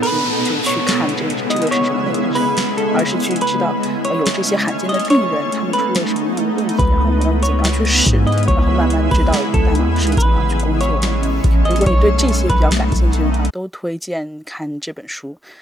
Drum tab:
HH |x-------x---x---x---x---x---xxxx|x-------x---o---x---x---x---xxxx|x-------x---x---x---x---x---xxxx|x-------x---x---x---x---x---x-x-|
SD |----------------o---------------|----------------o---------------|----------------o---------------|----------------o---------------|
BD |--------------------------------|--------------------------------|--------------------------------|--------------------------------|

HH |x-------x---x---x---x---x---xxxx|x-------x---o---x---x---x---xxxx|x-------x---x---x---x---x---xxxx|x-------x---x---x---x---x---x-x-|
SD |----------------o---------------|----------------o---------------|----------------o---------------|----------------o---------------|
BD |o-----------------------o-------|o-----------o-------o-----------|o-----------------------o-------|o-----------o-------o-----------|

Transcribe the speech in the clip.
就就去看这这个是什么，那个是什么，而是去知道呃有这些罕见的病人，他们出了什么样的问题，然后我们要怎么样去试，然后慢慢知道大脑是怎么样去工作的。如果你对这些比较感兴趣的话，都推荐看这本书。